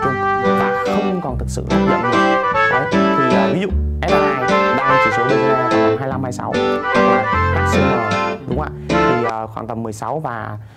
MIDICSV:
0, 0, Header, 1, 5, 480
1, 0, Start_track
1, 0, Key_signature, 0, "major"
1, 0, Tempo, 416956
1, 29, Time_signature, 3, 2, 24, 8
1, 2428, Tempo, 397614
1, 5788, Tempo, 406780
1, 8668, Tempo, 394218
1, 11059, End_track
2, 0, Start_track
2, 0, Title_t, "Accordion"
2, 0, Program_c, 0, 21
2, 494, Note_on_c, 0, 71, 72
2, 984, Note_on_c, 0, 67, 57
2, 1003, Note_off_c, 0, 71, 0
2, 1443, Note_off_c, 0, 67, 0
2, 11059, End_track
3, 0, Start_track
3, 0, Title_t, "Bandoneon"
3, 0, Program_c, 1, 23
3, 18, Note_on_c, 1, 67, 80
3, 942, Note_off_c, 1, 67, 0
3, 1952, Note_on_c, 1, 69, 60
3, 1959, Note_on_c, 1, 64, 47
3, 2031, Note_on_c, 1, 71, 60
3, 2034, Note_off_c, 1, 64, 0
3, 2039, Note_off_c, 1, 69, 0
3, 2116, Note_off_c, 1, 71, 0
3, 2142, Note_on_c, 1, 69, 81
3, 2155, Note_on_c, 1, 65, 55
3, 2317, Note_off_c, 1, 65, 0
3, 2329, Note_off_c, 1, 69, 0
3, 2336, Note_on_c, 1, 71, 75
3, 2337, Note_on_c, 1, 67, 55
3, 2434, Note_off_c, 1, 67, 0
3, 2440, Note_on_c, 1, 72, 90
3, 2444, Note_off_c, 1, 71, 0
3, 2456, Note_on_c, 1, 67, 68
3, 2783, Note_off_c, 1, 67, 0
3, 2806, Note_on_c, 1, 74, 73
3, 2810, Note_off_c, 1, 72, 0
3, 2812, Note_on_c, 1, 71, 64
3, 2914, Note_off_c, 1, 71, 0
3, 2923, Note_off_c, 1, 74, 0
3, 2947, Note_on_c, 1, 69, 92
3, 2949, Note_on_c, 1, 73, 103
3, 3151, Note_on_c, 1, 71, 86
3, 3156, Note_off_c, 1, 69, 0
3, 3157, Note_off_c, 1, 73, 0
3, 3167, Note_on_c, 1, 67, 57
3, 3294, Note_off_c, 1, 71, 0
3, 3307, Note_off_c, 1, 67, 0
3, 3312, Note_on_c, 1, 71, 61
3, 3393, Note_off_c, 1, 71, 0
3, 3411, Note_on_c, 1, 64, 58
3, 3416, Note_on_c, 1, 69, 79
3, 4068, Note_off_c, 1, 64, 0
3, 4071, Note_off_c, 1, 69, 0
3, 4835, Note_on_c, 1, 62, 53
3, 4842, Note_on_c, 1, 69, 76
3, 5167, Note_off_c, 1, 62, 0
3, 5202, Note_on_c, 1, 67, 53
3, 5203, Note_on_c, 1, 71, 76
3, 5206, Note_off_c, 1, 69, 0
3, 5305, Note_off_c, 1, 67, 0
3, 5317, Note_off_c, 1, 71, 0
3, 5324, Note_on_c, 1, 69, 85
3, 5330, Note_on_c, 1, 72, 98
3, 5653, Note_off_c, 1, 69, 0
3, 5682, Note_on_c, 1, 74, 65
3, 5688, Note_on_c, 1, 71, 57
3, 5692, Note_off_c, 1, 72, 0
3, 5784, Note_on_c, 1, 69, 87
3, 5790, Note_off_c, 1, 71, 0
3, 5792, Note_on_c, 1, 72, 118
3, 5799, Note_off_c, 1, 74, 0
3, 6009, Note_off_c, 1, 69, 0
3, 6036, Note_off_c, 1, 72, 0
3, 6045, Note_on_c, 1, 71, 81
3, 6056, Note_on_c, 1, 67, 64
3, 6263, Note_off_c, 1, 67, 0
3, 6275, Note_on_c, 1, 69, 68
3, 6280, Note_off_c, 1, 71, 0
3, 6280, Note_on_c, 1, 64, 49
3, 6955, Note_off_c, 1, 69, 0
3, 6957, Note_off_c, 1, 64, 0
3, 7707, Note_on_c, 1, 69, 59
3, 7712, Note_on_c, 1, 62, 58
3, 8049, Note_off_c, 1, 62, 0
3, 8064, Note_on_c, 1, 71, 63
3, 8083, Note_off_c, 1, 69, 0
3, 8083, Note_on_c, 1, 67, 58
3, 8171, Note_on_c, 1, 72, 92
3, 8173, Note_off_c, 1, 67, 0
3, 8191, Note_on_c, 1, 67, 71
3, 8192, Note_off_c, 1, 71, 0
3, 8524, Note_off_c, 1, 67, 0
3, 8539, Note_on_c, 1, 74, 76
3, 8550, Note_off_c, 1, 72, 0
3, 8566, Note_on_c, 1, 71, 60
3, 8647, Note_on_c, 1, 72, 91
3, 8665, Note_off_c, 1, 74, 0
3, 8667, Note_on_c, 1, 69, 82
3, 8668, Note_off_c, 1, 71, 0
3, 8895, Note_off_c, 1, 69, 0
3, 8896, Note_on_c, 1, 71, 74
3, 8909, Note_off_c, 1, 72, 0
3, 8932, Note_on_c, 1, 67, 60
3, 9144, Note_off_c, 1, 67, 0
3, 9146, Note_on_c, 1, 69, 74
3, 9150, Note_off_c, 1, 71, 0
3, 9172, Note_on_c, 1, 65, 56
3, 9817, Note_off_c, 1, 69, 0
3, 9830, Note_off_c, 1, 65, 0
3, 10613, Note_on_c, 1, 65, 67
3, 10616, Note_on_c, 1, 69, 85
3, 10937, Note_off_c, 1, 65, 0
3, 10974, Note_off_c, 1, 69, 0
3, 10980, Note_on_c, 1, 67, 71
3, 10987, Note_on_c, 1, 71, 68
3, 11059, Note_off_c, 1, 67, 0
3, 11059, Note_off_c, 1, 71, 0
3, 11059, End_track
4, 0, Start_track
4, 0, Title_t, "Steel-string acoustic guitar"
4, 0, Program_c, 2, 25
4, 512, Note_on_c, 2, 55, 41
4, 519, Note_on_c, 2, 59, 33
4, 525, Note_on_c, 2, 62, 37
4, 538, Note_on_c, 2, 66, 37
4, 754, Note_off_c, 2, 59, 0
4, 755, Note_off_c, 2, 55, 0
4, 755, Note_off_c, 2, 62, 0
4, 756, Note_off_c, 2, 66, 0
4, 983, Note_on_c, 2, 62, 59
4, 986, Note_on_c, 2, 55, 65
4, 990, Note_on_c, 2, 59, 49
4, 1001, Note_on_c, 2, 66, 60
4, 1238, Note_off_c, 2, 62, 0
4, 1241, Note_off_c, 2, 55, 0
4, 1241, Note_off_c, 2, 59, 0
4, 1242, Note_off_c, 2, 66, 0
4, 1959, Note_on_c, 2, 55, 61
4, 1964, Note_on_c, 2, 62, 52
4, 1969, Note_on_c, 2, 60, 49
4, 1974, Note_on_c, 2, 64, 48
4, 2198, Note_off_c, 2, 55, 0
4, 2199, Note_off_c, 2, 60, 0
4, 2201, Note_off_c, 2, 62, 0
4, 2202, Note_off_c, 2, 64, 0
4, 2443, Note_on_c, 2, 55, 59
4, 2447, Note_on_c, 2, 60, 55
4, 2453, Note_on_c, 2, 64, 79
4, 2454, Note_on_c, 2, 62, 54
4, 2682, Note_off_c, 2, 60, 0
4, 2682, Note_off_c, 2, 62, 0
4, 2683, Note_off_c, 2, 55, 0
4, 2686, Note_off_c, 2, 64, 0
4, 3398, Note_on_c, 2, 61, 46
4, 3405, Note_on_c, 2, 57, 49
4, 3408, Note_on_c, 2, 55, 64
4, 3416, Note_on_c, 2, 64, 64
4, 3636, Note_off_c, 2, 61, 0
4, 3640, Note_off_c, 2, 57, 0
4, 3642, Note_off_c, 2, 55, 0
4, 3643, Note_off_c, 2, 64, 0
4, 3867, Note_on_c, 2, 55, 64
4, 3871, Note_on_c, 2, 57, 63
4, 3880, Note_on_c, 2, 61, 60
4, 3881, Note_on_c, 2, 64, 64
4, 4107, Note_off_c, 2, 57, 0
4, 4109, Note_off_c, 2, 55, 0
4, 4109, Note_off_c, 2, 64, 0
4, 4113, Note_off_c, 2, 61, 0
4, 4808, Note_on_c, 2, 55, 70
4, 4817, Note_on_c, 2, 67, 54
4, 4822, Note_on_c, 2, 57, 49
4, 4825, Note_on_c, 2, 62, 49
4, 5059, Note_off_c, 2, 55, 0
4, 5061, Note_off_c, 2, 67, 0
4, 5064, Note_off_c, 2, 62, 0
4, 5066, Note_off_c, 2, 57, 0
4, 5292, Note_on_c, 2, 55, 67
4, 5300, Note_on_c, 2, 57, 64
4, 5300, Note_on_c, 2, 67, 68
4, 5302, Note_on_c, 2, 62, 60
4, 5543, Note_off_c, 2, 55, 0
4, 5544, Note_off_c, 2, 67, 0
4, 5545, Note_off_c, 2, 62, 0
4, 5547, Note_off_c, 2, 57, 0
4, 6254, Note_on_c, 2, 57, 62
4, 6259, Note_on_c, 2, 60, 51
4, 6269, Note_on_c, 2, 64, 47
4, 6273, Note_on_c, 2, 69, 55
4, 6505, Note_off_c, 2, 60, 0
4, 6506, Note_off_c, 2, 57, 0
4, 6506, Note_off_c, 2, 69, 0
4, 6507, Note_off_c, 2, 64, 0
4, 6751, Note_on_c, 2, 57, 60
4, 6753, Note_on_c, 2, 60, 58
4, 6761, Note_on_c, 2, 64, 60
4, 6767, Note_on_c, 2, 69, 46
4, 6998, Note_off_c, 2, 57, 0
4, 7000, Note_off_c, 2, 60, 0
4, 7000, Note_off_c, 2, 69, 0
4, 7001, Note_off_c, 2, 64, 0
4, 7734, Note_on_c, 2, 59, 43
4, 7735, Note_on_c, 2, 55, 57
4, 7740, Note_on_c, 2, 62, 46
4, 7744, Note_on_c, 2, 67, 53
4, 7966, Note_off_c, 2, 62, 0
4, 7968, Note_off_c, 2, 59, 0
4, 7969, Note_off_c, 2, 55, 0
4, 7970, Note_off_c, 2, 67, 0
4, 8210, Note_on_c, 2, 55, 73
4, 8214, Note_on_c, 2, 59, 58
4, 8217, Note_on_c, 2, 62, 58
4, 8219, Note_on_c, 2, 67, 59
4, 8442, Note_off_c, 2, 59, 0
4, 8442, Note_off_c, 2, 67, 0
4, 8443, Note_off_c, 2, 55, 0
4, 8445, Note_off_c, 2, 62, 0
4, 9143, Note_on_c, 2, 55, 53
4, 9147, Note_on_c, 2, 57, 51
4, 9150, Note_on_c, 2, 60, 59
4, 9160, Note_on_c, 2, 65, 59
4, 9388, Note_off_c, 2, 57, 0
4, 9389, Note_off_c, 2, 55, 0
4, 9392, Note_off_c, 2, 60, 0
4, 9393, Note_off_c, 2, 65, 0
4, 9610, Note_on_c, 2, 55, 60
4, 9615, Note_on_c, 2, 57, 50
4, 9617, Note_on_c, 2, 65, 76
4, 9623, Note_on_c, 2, 60, 56
4, 9860, Note_off_c, 2, 57, 0
4, 9860, Note_off_c, 2, 60, 0
4, 9861, Note_off_c, 2, 55, 0
4, 9862, Note_off_c, 2, 65, 0
4, 10566, Note_on_c, 2, 53, 59
4, 10571, Note_on_c, 2, 57, 54
4, 10574, Note_on_c, 2, 62, 52
4, 10575, Note_on_c, 2, 64, 74
4, 10818, Note_off_c, 2, 62, 0
4, 10820, Note_off_c, 2, 53, 0
4, 10820, Note_off_c, 2, 57, 0
4, 10823, Note_off_c, 2, 64, 0
4, 11059, End_track
5, 0, Start_track
5, 0, Title_t, "Upright bass"
5, 0, Program_c, 3, 32
5, 24, Note_on_c, 3, 31, 65
5, 653, Note_off_c, 3, 31, 0
5, 1479, Note_on_c, 3, 36, 75
5, 2095, Note_off_c, 3, 36, 0
5, 2916, Note_on_c, 3, 33, 81
5, 3536, Note_off_c, 3, 33, 0
5, 4342, Note_on_c, 3, 38, 85
5, 4968, Note_off_c, 3, 38, 0
5, 5781, Note_on_c, 3, 33, 71
5, 6409, Note_off_c, 3, 33, 0
5, 7230, Note_on_c, 3, 31, 84
5, 7855, Note_off_c, 3, 31, 0
5, 8659, Note_on_c, 3, 29, 100
5, 9286, Note_off_c, 3, 29, 0
5, 10105, Note_on_c, 3, 38, 101
5, 10731, Note_off_c, 3, 38, 0
5, 11059, End_track
0, 0, End_of_file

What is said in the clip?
chung ừ. và không còn thực sự hấp dẫn nữa. Đấy thì uh, ví dụ SI đang chỉ số B trên E là còn tầm 25 26 hoặc là HCM ừ. đúng không ạ? thì uh, khoảng tầm 16 và